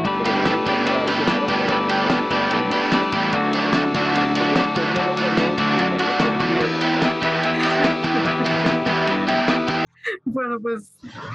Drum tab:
CC |----------------|----------------|----------------|----------------|
RD |x-x-x-x-x-x-x-x-|x-x-x-x-x-x-x-x-|x-x-x-x-x-x-x-x-|x-x-x-x-x-x-x-x-|
SD |----o-----o-o---|----o-------oo--|----o-------o---|----o-------o---|
BD |o-----o-------o-|o-----o-------o-|o-----o-------o-|o-----o-------o-|

CC |x---------------|----------------|
RD |--x-x-x-x-x-x-x-|x-x-x-x-x-x-x-x-|
SD |----o-------o---|----o-------o---|
BD |o-----o-------o-|o-----o-------o-|